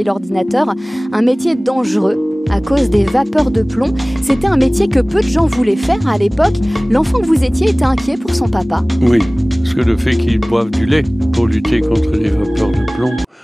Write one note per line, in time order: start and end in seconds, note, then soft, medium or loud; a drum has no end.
0.01 0.30 A#3 medium
0.31 0.47 F4 medium
0.48 0.92 G#3 medium
0.93 1.08 C4 medium
1.09 1.23 A#3 medium
1.40 1.54 C4 medium
1.54 1.70 C#4 medium
1.85 1.95 D#4 medium
2.02 2.15 A#4 medium
2.16 2.31 D#4 medium
2.32 2.45 C#4 medium
2.46 2.96 A#1 loud
2.46 2.76 A#3 medium
2.46 kick loud
2.46 cabasa soft
2.63 darbuka tek soft
2.63 cabasa soft
2.77 2.92 F4 medium
2.77 closed hi-hat loud
2.77 cabasa medium
2.93 3.03 A#2 loud
2.93 3.37 G#3 medium
2.93 kick loud
2.93 darbuka ka medium
2.93 cabasa soft
3.08 cross-stick loud
3.08 cabasa soft
3.25 cabasa soft
3.38 3.49 A#1 loud
3.38 3.53 C4 medium
3.38 closed hi-hat loud
3.38 darbuka tek medium
3.38 cabasa medium
3.55 3.68 A#3 medium
3.55 kick medium
3.55 darbuka dum loud
3.55 cabasa soft
3.70 cabasa soft
3.85 4.22 A#1 medium
3.85 3.99 C4 medium
3.85 cabasa soft
3.99 closed hi-hat loud
3.99 darbuka ka medium
3.99 darbuka tek medium
3.99 cabasa medium
4.16 cross-stick soft
4.16 cabasa soft
4.30 4.62 F1 medium
4.30 4.59 A#3 medium
4.30 cross-stick loud
4.30 cabasa soft
4.47 darbuka dum medium
4.47 cabasa soft
4.60 4.82 A#1 medium
4.60 4.76 F4 medium
4.60 closed hi-hat loud
4.60 cabasa medium
4.77 5.20 G#3 loud
4.77 darbuka ka medium
4.77 cabasa soft
4.91 5.40 A#1 loud
4.91 kick loud
4.91 cabasa soft
5.08 darbuka tek soft
5.08 cabasa soft
5.22 5.37 C4 medium
5.22 closed hi-hat loud
5.22 cabasa medium
5.38 5.48 A#2 loud
5.38 5.52 A#3 medium
5.38 kick loud
5.38 darbuka ka medium
5.38 cabasa soft
5.53 cross-stick loud
5.53 cabasa soft
5.69 5.82 C4 medium
5.69 darbuka ka soft
5.69 cabasa soft
5.83 5.94 A#1 loud
5.83 closed hi-hat medium
5.83 darbuka tek medium
5.83 cabasa medium
6.00 darbuka dum loud
6.00 cabasa soft
6.14 6.43 A#3 medium
6.14 darbuka dum loud
6.14 cabasa soft
6.30 6.67 A#1 medium
6.30 cabasa soft
6.44 6.59 F4 medium
6.44 closed hi-hat medium
6.44 darbuka ka medium
6.44 darbuka dum loud
6.44 cabasa medium
6.61 7.04 G#3 loud
6.61 cabasa soft
6.75 7.07 F1 medium
6.75 cross-stick loud
6.75 cabasa soft
6.93 cabasa soft
7.05 7.27 A#1 medium
7.05 7.20 C4 medium
7.05 kick loud
7.05 closed hi-hat medium
7.05 darbuka tek medium
7.05 cabasa medium
7.22 7.35 A#3 medium
7.22 cabasa soft
7.36 7.85 D#2 loud
7.36 kick loud
7.36 cabasa soft
7.52 7.66 C4 medium
7.52 darbuka tek soft
7.52 cabasa soft
7.67 closed hi-hat medium
7.67 cabasa medium
7.83 7.93 D#1 loud
7.83 kick loud
7.83 darbuka ka soft
7.83 cabasa soft
7.97 8.26 A#3 medium
7.97 cross-stick loud
7.97 cabasa soft
8.15 cabasa soft
8.28 8.39 D#2 loud
8.28 8.43 F4 medium
8.28 closed hi-hat medium
8.28 darbuka tek medium
8.28 cabasa medium
8.44 8.88 G#3 medium
8.44 kick medium
8.44 darbuka dum loud
8.44 cabasa soft
8.60 cabasa soft
8.76 9.12 D#2 medium
8.76 cabasa soft
8.89 9.04 C4 medium
8.89 closed hi-hat medium
8.89 darbuka ka medium
8.89 darbuka tek medium
8.89 cabasa medium
9.06 9.19 A#3 medium
9.06 cross-stick soft
9.06 cabasa soft
9.20 9.52 A#1 medium
9.20 cross-stick loud
9.20 cabasa soft
9.37 9.50 C4 medium
9.37 darbuka dum loud
9.37 cabasa soft
9.51 9.72 D#2 medium
9.51 closed hi-hat medium
9.51 cabasa medium
9.68 darbuka ka soft
9.68 cabasa soft
9.81 10.30 D#2 loud
9.81 10.10 A#3 medium
9.81 kick loud
9.81 cabasa soft
9.99 darbuka tek soft
9.99 cabasa soft
10.12 10.27 F4 medium
10.12 closed hi-hat medium
10.12 cabasa medium
10.29 10.38 D#1 loud
10.29 10.72 G#3 loud
10.29 kick loud
10.29 darbuka ka soft
10.29 cabasa soft
10.43 cross-stick loud
10.43 cabasa soft
10.59 darbuka ka soft
10.59 cabasa soft
10.73 10.84 D#2 loud
10.73 10.88 C4 medium
10.73 closed hi-hat medium
10.73 darbuka tek medium
10.73 cabasa medium
10.90 11.03 A#3 medium
10.90 kick medium
10.90 darbuka dum loud
10.90 cabasa soft
11.04 kick medium
11.04 darbuka dum medium
11.04 cabasa soft
11.20 11.57 D#2 medium
11.20 11.33 C4 medium
11.20 cabasa soft
11.34 11.50 C#4 medium
11.34 closed hi-hat medium
11.34 darbuka ka medium
11.34 darbuka dum medium
11.34 cabasa medium
11.52 cabasa soft
11.65 11.97 A#1 medium
11.65 11.74 D#4 medium
11.65 cross-stick medium
11.65 cabasa soft
11.81 11.95 A#4 medium
11.81 cabasa soft
11.95 12.17 D#2 medium
11.95 12.11 D#4 medium
11.95 kick loud
11.95 closed hi-hat medium
11.95 darbuka tek medium
11.95 cabasa medium
12.12 12.25 C#4 medium
12.12 cabasa soft
12.26 12.75 A#1 loud
12.26 13.25 G#5 medium
12.26 kick loud
12.26 cabasa soft
12.43 12.55 F4 medium
12.43 darbuka tek soft
12.43 cabasa soft
12.57 12.72 C4 medium
12.57 closed hi-hat medium
12.57 cabasa medium
12.73 12.83 A#2 medium
12.73 12.87 A#3 medium
12.73 kick loud
12.73 darbuka ka soft
12.73 cabasa soft
12.88 cross-stick medium
12.88 cabasa soft
13.04 13.17 C4 medium
13.04 cabasa soft
13.18 13.25 A#1 loud
13.18 closed hi-hat medium
13.18 darbuka tek medium
13.18 cabasa medium